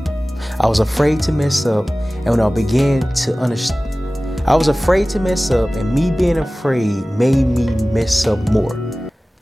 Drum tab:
HH |x-----x-----x-----x-----x-----x-----x-----x-----|x-----x-----x-----o-----x-----x-----x-----x-----|x-----x-----x-----x-----x-----x-----x-----x-----|x-----x-----x-----x-x-x-------------------------|
SD |------------------------o-----------------------|------------------------o-----------------------|------------------------o-----------------------|------------------------------------------------|
BD |o-----------------o-----------o-----------------|o-----------------------------o-----------------|o-----------------o-----------o-----------------|o-----------------o-----------------------------|

HH |x-----x-----x-----x-----x-----x-----x-----x-----|
SD |---------r--------------o-----------------------|
BD |o-----------------o-----------o-----------------|